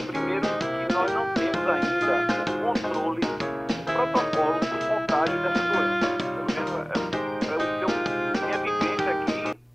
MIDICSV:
0, 0, Header, 1, 6, 480
1, 0, Start_track
1, 0, Tempo, 465477
1, 1587, Time_signature, 4, 2, 24, 8
1, 9824, End_track
2, 0, Start_track
2, 0, Title_t, "Tonewheel organ"
2, 0, Program_c, 0, 16
2, 7346, Note_on_c, 0, 63, 72
2, 7346, Note_on_c, 0, 79, 66
2, 7349, Note_on_c, 0, 72, 85
2, 7352, Note_on_c, 0, 56, 79
2, 9230, Note_off_c, 0, 63, 0
2, 9230, Note_off_c, 0, 79, 0
2, 9231, Note_off_c, 0, 72, 0
2, 9233, Note_off_c, 0, 56, 0
2, 9252, Note_on_c, 0, 67, 59
2, 9254, Note_on_c, 0, 63, 55
2, 9254, Note_on_c, 0, 70, 71
2, 9255, Note_on_c, 0, 56, 61
2, 9824, Note_off_c, 0, 56, 0
2, 9824, Note_off_c, 0, 63, 0
2, 9824, Note_off_c, 0, 67, 0
2, 9824, Note_off_c, 0, 70, 0
2, 9824, End_track
3, 0, Start_track
3, 0, Title_t, "Grand piano"
3, 0, Program_c, 1, 0
3, 0, Note_on_c, 1, 44, 66
3, 156, Note_on_c, 1, 56, 66
3, 156, Note_on_c, 1, 67, 57
3, 158, Note_on_c, 1, 63, 57
3, 160, Note_on_c, 1, 70, 72
3, 325, Note_off_c, 1, 56, 0
3, 325, Note_off_c, 1, 67, 0
3, 326, Note_off_c, 1, 63, 0
3, 327, Note_off_c, 1, 70, 0
3, 406, Note_off_c, 1, 44, 0
3, 451, Note_on_c, 1, 56, 72
3, 451, Note_on_c, 1, 72, 78
3, 452, Note_on_c, 1, 67, 67
3, 453, Note_on_c, 1, 63, 61
3, 555, Note_off_c, 1, 56, 0
3, 555, Note_off_c, 1, 72, 0
3, 556, Note_off_c, 1, 63, 0
3, 556, Note_off_c, 1, 67, 0
3, 637, Note_on_c, 1, 64, 55
3, 638, Note_on_c, 1, 67, 60
3, 641, Note_on_c, 1, 58, 65
3, 642, Note_on_c, 1, 48, 51
3, 643, Note_on_c, 1, 72, 69
3, 892, Note_off_c, 1, 64, 0
3, 892, Note_off_c, 1, 67, 0
3, 894, Note_off_c, 1, 58, 0
3, 895, Note_off_c, 1, 72, 0
3, 1029, Note_on_c, 1, 58, 66
3, 1031, Note_on_c, 1, 64, 68
3, 1031, Note_on_c, 1, 70, 81
3, 1034, Note_on_c, 1, 67, 59
3, 1227, Note_off_c, 1, 58, 0
3, 1228, Note_off_c, 1, 64, 0
3, 1228, Note_off_c, 1, 70, 0
3, 1229, Note_off_c, 1, 67, 0
3, 1368, Note_off_c, 1, 48, 0
3, 1416, Note_on_c, 1, 58, 61
3, 1417, Note_on_c, 1, 64, 55
3, 1418, Note_on_c, 1, 72, 67
3, 1419, Note_on_c, 1, 67, 54
3, 1518, Note_off_c, 1, 58, 0
3, 1518, Note_off_c, 1, 64, 0
3, 1519, Note_off_c, 1, 67, 0
3, 1519, Note_off_c, 1, 72, 0
3, 1589, Note_on_c, 1, 63, 57
3, 1590, Note_on_c, 1, 65, 59
3, 1591, Note_on_c, 1, 56, 67
3, 1592, Note_on_c, 1, 72, 81
3, 1915, Note_off_c, 1, 63, 0
3, 1916, Note_off_c, 1, 56, 0
3, 1916, Note_off_c, 1, 65, 0
3, 1917, Note_off_c, 1, 72, 0
3, 2080, Note_on_c, 1, 65, 59
3, 2081, Note_on_c, 1, 63, 67
3, 2082, Note_on_c, 1, 56, 66
3, 2085, Note_on_c, 1, 68, 77
3, 2247, Note_off_c, 1, 63, 0
3, 2247, Note_off_c, 1, 65, 0
3, 2248, Note_off_c, 1, 56, 0
3, 2249, Note_off_c, 1, 68, 0
3, 2360, Note_on_c, 1, 63, 70
3, 2361, Note_on_c, 1, 65, 81
3, 2362, Note_on_c, 1, 56, 90
3, 2366, Note_on_c, 1, 72, 89
3, 2470, Note_off_c, 1, 63, 0
3, 2470, Note_off_c, 1, 65, 0
3, 2471, Note_off_c, 1, 56, 0
3, 2473, Note_off_c, 1, 72, 0
3, 2543, Note_on_c, 1, 44, 67
3, 2543, Note_on_c, 1, 66, 65
3, 2544, Note_on_c, 1, 63, 74
3, 2546, Note_on_c, 1, 56, 84
3, 2547, Note_on_c, 1, 72, 88
3, 2805, Note_off_c, 1, 63, 0
3, 2805, Note_off_c, 1, 66, 0
3, 2806, Note_off_c, 1, 56, 0
3, 2807, Note_off_c, 1, 72, 0
3, 2923, Note_on_c, 1, 56, 82
3, 2925, Note_on_c, 1, 66, 75
3, 2926, Note_on_c, 1, 63, 84
3, 2928, Note_on_c, 1, 72, 84
3, 3134, Note_off_c, 1, 56, 0
3, 3135, Note_off_c, 1, 63, 0
3, 3135, Note_off_c, 1, 66, 0
3, 3136, Note_off_c, 1, 72, 0
3, 3279, Note_off_c, 1, 44, 0
3, 3331, Note_on_c, 1, 66, 65
3, 3332, Note_on_c, 1, 70, 82
3, 3333, Note_on_c, 1, 56, 77
3, 3333, Note_on_c, 1, 63, 62
3, 3435, Note_off_c, 1, 66, 0
3, 3436, Note_off_c, 1, 56, 0
3, 3436, Note_off_c, 1, 63, 0
3, 3436, Note_off_c, 1, 70, 0
3, 3509, Note_on_c, 1, 64, 76
3, 3511, Note_on_c, 1, 58, 70
3, 3511, Note_on_c, 1, 73, 78
3, 3512, Note_on_c, 1, 68, 64
3, 3513, Note_on_c, 1, 49, 76
3, 3835, Note_off_c, 1, 64, 0
3, 3836, Note_off_c, 1, 58, 0
3, 3836, Note_off_c, 1, 73, 0
3, 3837, Note_off_c, 1, 68, 0
3, 3986, Note_on_c, 1, 58, 62
3, 3987, Note_on_c, 1, 72, 73
3, 3988, Note_on_c, 1, 64, 67
3, 3994, Note_on_c, 1, 68, 69
3, 4160, Note_off_c, 1, 58, 0
3, 4160, Note_off_c, 1, 72, 0
3, 4161, Note_off_c, 1, 64, 0
3, 4164, Note_off_c, 1, 68, 0
3, 4244, Note_off_c, 1, 49, 0
3, 4287, Note_on_c, 1, 64, 69
3, 4290, Note_on_c, 1, 58, 74
3, 4292, Note_on_c, 1, 73, 76
3, 4294, Note_on_c, 1, 68, 62
3, 4393, Note_off_c, 1, 64, 0
3, 4395, Note_off_c, 1, 58, 0
3, 4396, Note_off_c, 1, 73, 0
3, 4397, Note_off_c, 1, 68, 0
3, 4470, Note_on_c, 1, 73, 70
3, 4471, Note_on_c, 1, 68, 64
3, 4472, Note_on_c, 1, 64, 60
3, 4474, Note_on_c, 1, 58, 69
3, 4728, Note_off_c, 1, 73, 0
3, 4729, Note_off_c, 1, 64, 0
3, 4729, Note_off_c, 1, 68, 0
3, 4730, Note_off_c, 1, 58, 0
3, 4860, Note_on_c, 1, 58, 61
3, 4861, Note_on_c, 1, 76, 74
3, 4863, Note_on_c, 1, 68, 68
3, 4864, Note_on_c, 1, 64, 64
3, 5062, Note_off_c, 1, 58, 0
3, 5063, Note_off_c, 1, 76, 0
3, 5064, Note_off_c, 1, 64, 0
3, 5064, Note_off_c, 1, 68, 0
3, 5255, Note_on_c, 1, 70, 75
3, 5256, Note_on_c, 1, 58, 66
3, 5256, Note_on_c, 1, 68, 54
3, 5260, Note_on_c, 1, 64, 51
3, 5357, Note_off_c, 1, 70, 0
3, 5358, Note_off_c, 1, 58, 0
3, 5358, Note_off_c, 1, 68, 0
3, 5360, Note_off_c, 1, 64, 0
3, 5440, Note_on_c, 1, 51, 60
3, 5440, Note_on_c, 1, 63, 65
3, 5441, Note_on_c, 1, 65, 60
3, 5441, Note_on_c, 1, 73, 74
3, 5442, Note_on_c, 1, 55, 63
3, 5761, Note_off_c, 1, 63, 0
3, 5762, Note_off_c, 1, 55, 0
3, 5762, Note_off_c, 1, 65, 0
3, 5762, Note_off_c, 1, 73, 0
3, 5913, Note_on_c, 1, 73, 75
3, 5915, Note_on_c, 1, 63, 67
3, 5916, Note_on_c, 1, 55, 68
3, 5919, Note_on_c, 1, 65, 61
3, 6084, Note_off_c, 1, 73, 0
3, 6085, Note_off_c, 1, 55, 0
3, 6085, Note_off_c, 1, 63, 0
3, 6087, Note_off_c, 1, 65, 0
3, 6168, Note_off_c, 1, 51, 0
3, 6211, Note_on_c, 1, 63, 81
3, 6213, Note_on_c, 1, 65, 71
3, 6213, Note_on_c, 1, 73, 86
3, 6214, Note_on_c, 1, 55, 83
3, 6315, Note_off_c, 1, 63, 0
3, 6317, Note_off_c, 1, 55, 0
3, 6317, Note_off_c, 1, 65, 0
3, 6317, Note_off_c, 1, 73, 0
3, 6385, Note_on_c, 1, 55, 86
3, 6388, Note_on_c, 1, 63, 69
3, 6392, Note_on_c, 1, 65, 77
3, 6393, Note_on_c, 1, 73, 78
3, 6646, Note_off_c, 1, 55, 0
3, 6648, Note_off_c, 1, 63, 0
3, 6650, Note_off_c, 1, 65, 0
3, 6650, Note_off_c, 1, 73, 0
3, 6773, Note_on_c, 1, 65, 70
3, 6776, Note_on_c, 1, 63, 72
3, 6777, Note_on_c, 1, 55, 77
3, 6777, Note_on_c, 1, 70, 84
3, 6979, Note_off_c, 1, 65, 0
3, 6981, Note_off_c, 1, 55, 0
3, 6981, Note_off_c, 1, 63, 0
3, 6981, Note_off_c, 1, 70, 0
3, 7166, Note_on_c, 1, 55, 67
3, 7169, Note_on_c, 1, 65, 65
3, 7170, Note_on_c, 1, 63, 59
3, 7173, Note_on_c, 1, 70, 87
3, 7273, Note_off_c, 1, 55, 0
3, 7275, Note_off_c, 1, 65, 0
3, 7276, Note_off_c, 1, 63, 0
3, 7277, Note_off_c, 1, 70, 0
3, 7354, Note_on_c, 1, 67, 74
3, 7355, Note_on_c, 1, 44, 67
3, 7358, Note_on_c, 1, 56, 84
3, 7358, Note_on_c, 1, 72, 90
3, 7359, Note_on_c, 1, 63, 62
3, 7679, Note_off_c, 1, 67, 0
3, 7680, Note_off_c, 1, 56, 0
3, 7680, Note_off_c, 1, 72, 0
3, 7681, Note_off_c, 1, 63, 0
3, 7834, Note_on_c, 1, 67, 61
3, 7835, Note_on_c, 1, 72, 67
3, 7836, Note_on_c, 1, 56, 66
3, 7836, Note_on_c, 1, 63, 58
3, 8005, Note_off_c, 1, 63, 0
3, 8005, Note_off_c, 1, 67, 0
3, 8005, Note_off_c, 1, 72, 0
3, 8006, Note_off_c, 1, 56, 0
3, 8086, Note_off_c, 1, 44, 0
3, 8123, Note_on_c, 1, 67, 66
3, 8125, Note_on_c, 1, 70, 73
3, 8126, Note_on_c, 1, 56, 70
3, 8126, Note_on_c, 1, 63, 59
3, 8232, Note_off_c, 1, 67, 0
3, 8233, Note_off_c, 1, 56, 0
3, 8233, Note_off_c, 1, 70, 0
3, 8234, Note_off_c, 1, 63, 0
3, 8302, Note_on_c, 1, 56, 67
3, 8302, Note_on_c, 1, 67, 60
3, 8305, Note_on_c, 1, 63, 61
3, 8305, Note_on_c, 1, 72, 71
3, 8565, Note_off_c, 1, 56, 0
3, 8565, Note_off_c, 1, 67, 0
3, 8567, Note_off_c, 1, 63, 0
3, 8567, Note_off_c, 1, 72, 0
3, 8685, Note_on_c, 1, 56, 71
3, 8685, Note_on_c, 1, 67, 69
3, 8686, Note_on_c, 1, 72, 77
3, 8687, Note_on_c, 1, 63, 67
3, 8896, Note_off_c, 1, 56, 0
3, 8896, Note_off_c, 1, 67, 0
3, 8896, Note_off_c, 1, 72, 0
3, 8897, Note_off_c, 1, 63, 0
3, 9073, Note_on_c, 1, 56, 58
3, 9078, Note_on_c, 1, 67, 53
3, 9078, Note_on_c, 1, 72, 62
3, 9081, Note_on_c, 1, 63, 53
3, 9187, Note_off_c, 1, 56, 0
3, 9190, Note_off_c, 1, 67, 0
3, 9190, Note_off_c, 1, 72, 0
3, 9191, Note_off_c, 1, 63, 0
3, 9260, Note_on_c, 1, 67, 59
3, 9261, Note_on_c, 1, 70, 67
3, 9263, Note_on_c, 1, 56, 68
3, 9264, Note_on_c, 1, 63, 65
3, 9592, Note_off_c, 1, 67, 0
3, 9593, Note_off_c, 1, 56, 0
3, 9593, Note_off_c, 1, 70, 0
3, 9594, Note_off_c, 1, 63, 0
3, 9740, Note_on_c, 1, 56, 65
3, 9740, Note_on_c, 1, 67, 62
3, 9744, Note_on_c, 1, 63, 65
3, 9746, Note_on_c, 1, 72, 74
3, 9824, Note_off_c, 1, 56, 0
3, 9824, Note_off_c, 1, 63, 0
3, 9824, Note_off_c, 1, 67, 0
3, 9824, Note_off_c, 1, 72, 0
3, 9824, End_track
4, 0, Start_track
4, 0, Title_t, "Tenor saxophone"
4, 0, Program_c, 2, 66
4, 138, Note_on_c, 2, 61, 77
4, 436, Note_on_c, 2, 63, 85
4, 452, Note_off_c, 2, 61, 0
4, 630, Note_on_c, 2, 64, 95
4, 646, Note_off_c, 2, 63, 0
4, 911, Note_off_c, 2, 64, 0
4, 918, Note_on_c, 2, 65, 82
4, 1108, Note_on_c, 2, 67, 94
4, 1123, Note_off_c, 2, 65, 0
4, 1402, Note_on_c, 2, 64, 85
4, 1417, Note_off_c, 2, 67, 0
4, 1585, Note_on_c, 2, 65, 109
4, 1601, Note_off_c, 2, 64, 0
4, 3026, Note_off_c, 2, 65, 0
4, 4004, Note_on_c, 2, 64, 98
4, 4284, Note_on_c, 2, 63, 93
4, 4300, Note_off_c, 2, 64, 0
4, 4763, Note_on_c, 2, 64, 90
4, 4779, Note_off_c, 2, 63, 0
4, 5229, Note_off_c, 2, 64, 0
4, 5235, Note_on_c, 2, 64, 89
4, 5423, Note_on_c, 2, 65, 111
4, 5438, Note_off_c, 2, 64, 0
4, 6866, Note_off_c, 2, 65, 0
4, 7825, Note_on_c, 2, 63, 82
4, 8129, Note_on_c, 2, 65, 86
4, 8145, Note_off_c, 2, 63, 0
4, 8605, Note_on_c, 2, 67, 99
4, 8621, Note_off_c, 2, 65, 0
4, 8930, Note_off_c, 2, 67, 0
4, 8936, Note_on_c, 2, 68, 81
4, 9246, Note_off_c, 2, 68, 0
4, 9270, Note_on_c, 2, 67, 96
4, 9565, Note_on_c, 2, 63, 77
4, 9581, Note_off_c, 2, 67, 0
4, 9824, Note_off_c, 2, 63, 0
4, 9824, End_track
5, 0, Start_track
5, 0, Title_t, "Fingered electric bass"
5, 0, Program_c, 3, 33
5, 0, Note_on_c, 3, 36, 75
5, 118, Note_off_c, 3, 36, 0
5, 150, Note_on_c, 3, 39, 79
5, 557, Note_off_c, 3, 39, 0
5, 627, Note_on_c, 3, 36, 81
5, 878, Note_off_c, 3, 36, 0
5, 924, Note_on_c, 3, 32, 75
5, 1080, Note_off_c, 3, 32, 0
5, 1111, Note_on_c, 3, 31, 84
5, 1517, Note_off_c, 3, 31, 0
5, 1588, Note_on_c, 3, 29, 93
5, 1838, Note_off_c, 3, 29, 0
5, 1886, Note_on_c, 3, 36, 83
5, 2042, Note_off_c, 3, 36, 0
5, 2069, Note_on_c, 3, 34, 84
5, 2476, Note_off_c, 3, 34, 0
5, 2545, Note_on_c, 3, 32, 78
5, 2796, Note_off_c, 3, 32, 0
5, 2845, Note_on_c, 3, 30, 83
5, 3001, Note_off_c, 3, 30, 0
5, 3033, Note_on_c, 3, 34, 90
5, 3281, Note_off_c, 3, 34, 0
5, 3322, Note_on_c, 3, 36, 91
5, 3479, Note_off_c, 3, 36, 0
5, 3511, Note_on_c, 3, 37, 85
5, 3760, Note_off_c, 3, 37, 0
5, 3803, Note_on_c, 3, 40, 84
5, 3960, Note_off_c, 3, 40, 0
5, 3991, Note_on_c, 3, 39, 83
5, 4397, Note_off_c, 3, 39, 0
5, 4466, Note_on_c, 3, 37, 77
5, 4717, Note_off_c, 3, 37, 0
5, 4762, Note_on_c, 3, 36, 67
5, 4920, Note_off_c, 3, 36, 0
5, 4950, Note_on_c, 3, 36, 90
5, 5200, Note_off_c, 3, 36, 0
5, 5250, Note_on_c, 3, 37, 69
5, 5404, Note_off_c, 3, 37, 0
5, 5431, Note_on_c, 3, 39, 88
5, 5680, Note_off_c, 3, 39, 0
5, 5727, Note_on_c, 3, 41, 67
5, 5882, Note_off_c, 3, 41, 0
5, 5910, Note_on_c, 3, 43, 85
5, 6317, Note_off_c, 3, 43, 0
5, 6388, Note_on_c, 3, 36, 81
5, 6639, Note_off_c, 3, 36, 0
5, 6690, Note_on_c, 3, 37, 79
5, 6844, Note_off_c, 3, 37, 0
5, 6871, Note_on_c, 3, 39, 83
5, 7120, Note_off_c, 3, 39, 0
5, 7170, Note_on_c, 3, 41, 65
5, 7324, Note_off_c, 3, 41, 0
5, 7351, Note_on_c, 3, 32, 98
5, 7601, Note_off_c, 3, 32, 0
5, 7652, Note_on_c, 3, 31, 75
5, 7806, Note_off_c, 3, 31, 0
5, 7837, Note_on_c, 3, 32, 72
5, 8241, Note_off_c, 3, 32, 0
5, 8311, Note_on_c, 3, 36, 77
5, 8561, Note_off_c, 3, 36, 0
5, 8611, Note_on_c, 3, 29, 81
5, 8765, Note_off_c, 3, 29, 0
5, 8792, Note_on_c, 3, 29, 88
5, 9088, Note_off_c, 3, 29, 0
5, 9088, Note_on_c, 3, 31, 73
5, 9244, Note_off_c, 3, 31, 0
5, 9268, Note_on_c, 3, 29, 94
5, 9519, Note_off_c, 3, 29, 0
5, 9565, Note_on_c, 3, 31, 88
5, 9722, Note_off_c, 3, 31, 0
5, 9752, Note_on_c, 3, 34, 79
5, 9824, Note_off_c, 3, 34, 0
5, 9824, End_track
6, 0, Start_track
6, 0, Title_t, "Drums"
6, 150, Note_on_c, 9, 42, 75
6, 253, Note_off_c, 9, 42, 0
6, 442, Note_on_c, 9, 42, 56
6, 444, Note_on_c, 9, 38, 85
6, 545, Note_off_c, 9, 42, 0
6, 547, Note_off_c, 9, 38, 0
6, 627, Note_on_c, 9, 36, 93
6, 637, Note_on_c, 9, 42, 86
6, 730, Note_off_c, 9, 36, 0
6, 740, Note_off_c, 9, 42, 0
6, 925, Note_on_c, 9, 38, 109
6, 925, Note_on_c, 9, 42, 60
6, 1028, Note_off_c, 9, 38, 0
6, 1028, Note_off_c, 9, 42, 0
6, 1108, Note_on_c, 9, 42, 85
6, 1212, Note_off_c, 9, 42, 0
6, 1402, Note_on_c, 9, 36, 83
6, 1404, Note_on_c, 9, 38, 104
6, 1405, Note_on_c, 9, 42, 70
6, 1505, Note_off_c, 9, 36, 0
6, 1508, Note_off_c, 9, 38, 0
6, 1508, Note_off_c, 9, 42, 0
6, 1586, Note_on_c, 9, 36, 106
6, 1586, Note_on_c, 9, 42, 71
6, 1689, Note_off_c, 9, 36, 0
6, 1689, Note_off_c, 9, 42, 0
6, 1874, Note_on_c, 9, 42, 75
6, 1885, Note_on_c, 9, 38, 95
6, 1978, Note_off_c, 9, 42, 0
6, 1988, Note_off_c, 9, 38, 0
6, 2069, Note_on_c, 9, 42, 81
6, 2172, Note_off_c, 9, 42, 0
6, 2358, Note_on_c, 9, 42, 57
6, 2360, Note_on_c, 9, 38, 94
6, 2461, Note_off_c, 9, 42, 0
6, 2463, Note_off_c, 9, 38, 0
6, 2546, Note_on_c, 9, 36, 99
6, 2551, Note_on_c, 9, 42, 90
6, 2649, Note_off_c, 9, 36, 0
6, 2654, Note_off_c, 9, 42, 0
6, 2839, Note_on_c, 9, 38, 107
6, 2840, Note_on_c, 9, 42, 68
6, 2942, Note_off_c, 9, 38, 0
6, 2943, Note_off_c, 9, 42, 0
6, 3030, Note_on_c, 9, 42, 82
6, 3133, Note_off_c, 9, 42, 0
6, 3324, Note_on_c, 9, 36, 94
6, 3325, Note_on_c, 9, 38, 107
6, 3325, Note_on_c, 9, 42, 60
6, 3427, Note_off_c, 9, 36, 0
6, 3428, Note_off_c, 9, 38, 0
6, 3428, Note_off_c, 9, 42, 0
6, 3509, Note_on_c, 9, 36, 92
6, 3512, Note_on_c, 9, 42, 73
6, 3612, Note_off_c, 9, 36, 0
6, 3615, Note_off_c, 9, 42, 0
6, 3800, Note_on_c, 9, 42, 75
6, 3810, Note_on_c, 9, 38, 103
6, 3903, Note_off_c, 9, 42, 0
6, 3914, Note_off_c, 9, 38, 0
6, 3992, Note_on_c, 9, 42, 78
6, 4095, Note_off_c, 9, 42, 0
6, 4281, Note_on_c, 9, 42, 50
6, 4283, Note_on_c, 9, 38, 76
6, 4384, Note_off_c, 9, 42, 0
6, 4386, Note_off_c, 9, 38, 0
6, 4467, Note_on_c, 9, 36, 102
6, 4474, Note_on_c, 9, 42, 85
6, 4570, Note_off_c, 9, 36, 0
6, 4578, Note_off_c, 9, 42, 0
6, 4763, Note_on_c, 9, 38, 105
6, 4764, Note_on_c, 9, 42, 64
6, 4866, Note_off_c, 9, 38, 0
6, 4867, Note_off_c, 9, 42, 0
6, 4956, Note_on_c, 9, 42, 87
6, 5059, Note_off_c, 9, 42, 0
6, 5247, Note_on_c, 9, 36, 94
6, 5250, Note_on_c, 9, 38, 106
6, 5250, Note_on_c, 9, 42, 59
6, 5350, Note_off_c, 9, 36, 0
6, 5353, Note_off_c, 9, 38, 0
6, 5353, Note_off_c, 9, 42, 0
6, 5430, Note_on_c, 9, 36, 103
6, 5434, Note_on_c, 9, 42, 70
6, 5533, Note_off_c, 9, 36, 0
6, 5537, Note_off_c, 9, 42, 0
6, 5718, Note_on_c, 9, 42, 71
6, 5728, Note_on_c, 9, 38, 105
6, 5821, Note_off_c, 9, 42, 0
6, 5831, Note_off_c, 9, 38, 0
6, 5911, Note_on_c, 9, 42, 78
6, 6014, Note_off_c, 9, 42, 0
6, 6200, Note_on_c, 9, 42, 56
6, 6202, Note_on_c, 9, 38, 79
6, 6303, Note_off_c, 9, 42, 0
6, 6305, Note_off_c, 9, 38, 0
6, 6389, Note_on_c, 9, 36, 101
6, 6396, Note_on_c, 9, 42, 87
6, 6493, Note_off_c, 9, 36, 0
6, 6499, Note_off_c, 9, 42, 0
6, 6687, Note_on_c, 9, 38, 104
6, 6688, Note_on_c, 9, 42, 71
6, 6790, Note_off_c, 9, 38, 0
6, 6791, Note_off_c, 9, 42, 0
6, 6875, Note_on_c, 9, 42, 89
6, 6978, Note_off_c, 9, 42, 0
6, 7167, Note_on_c, 9, 36, 89
6, 7171, Note_on_c, 9, 38, 103
6, 7171, Note_on_c, 9, 42, 58
6, 7270, Note_off_c, 9, 36, 0
6, 7274, Note_off_c, 9, 38, 0
6, 7274, Note_off_c, 9, 42, 0
6, 7351, Note_on_c, 9, 36, 100
6, 7351, Note_on_c, 9, 42, 69
6, 7454, Note_off_c, 9, 36, 0
6, 7454, Note_off_c, 9, 42, 0
6, 7640, Note_on_c, 9, 42, 69
6, 7651, Note_on_c, 9, 38, 106
6, 7743, Note_off_c, 9, 42, 0
6, 7754, Note_off_c, 9, 38, 0
6, 7832, Note_on_c, 9, 42, 75
6, 7935, Note_off_c, 9, 42, 0
6, 8121, Note_on_c, 9, 42, 47
6, 8123, Note_on_c, 9, 38, 86
6, 8224, Note_off_c, 9, 42, 0
6, 8226, Note_off_c, 9, 38, 0
6, 8310, Note_on_c, 9, 36, 106
6, 8318, Note_on_c, 9, 42, 81
6, 8413, Note_off_c, 9, 36, 0
6, 8421, Note_off_c, 9, 42, 0
6, 8605, Note_on_c, 9, 38, 110
6, 8606, Note_on_c, 9, 42, 66
6, 8708, Note_off_c, 9, 38, 0
6, 8709, Note_off_c, 9, 42, 0
6, 8790, Note_on_c, 9, 42, 88
6, 8893, Note_off_c, 9, 42, 0
6, 9085, Note_on_c, 9, 36, 81
6, 9086, Note_on_c, 9, 38, 106
6, 9086, Note_on_c, 9, 42, 60
6, 9188, Note_off_c, 9, 36, 0
6, 9189, Note_off_c, 9, 38, 0
6, 9189, Note_off_c, 9, 42, 0
6, 9269, Note_on_c, 9, 36, 110
6, 9271, Note_on_c, 9, 42, 67
6, 9372, Note_off_c, 9, 36, 0
6, 9375, Note_off_c, 9, 42, 0
6, 9557, Note_on_c, 9, 42, 79
6, 9568, Note_on_c, 9, 38, 100
6, 9661, Note_off_c, 9, 42, 0
6, 9671, Note_off_c, 9, 38, 0
6, 9751, Note_on_c, 9, 42, 78
6, 9824, Note_off_c, 9, 42, 0
6, 9824, End_track
0, 0, End_of_file